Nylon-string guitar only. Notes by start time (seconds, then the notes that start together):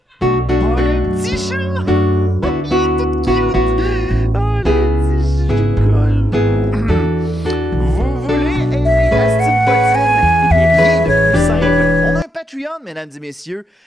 0.21 B2 A3 D4 F#4
0.49 A3 D4 F#4
0.77 A3 D4 F#4
1.32 F#2
1.87 A3 D4 F#4
2.43 D3 B3 E4 F#4
2.71 B3 E4 F#4
3.27 B3 E4 F#4
3.54 A2 B3 E4 F#4
4.65 C#3 B3 E4 G#4
5.49 B3 E4 G#4
5.77 G#2
6.33 B3 E4 G#4
6.88 E3 D4 F#4 A4
7.45 D4 F#4 A4
8.00 B2
8.29 D4 F#4 A4
9.11 A3 C#4 G#4 B4
9.67 C#4 G#4 B4
10.22 E3
10.78 C#4 G#4 B4
11.33 E3 D4 G4 B4
11.61 D4 G4 B4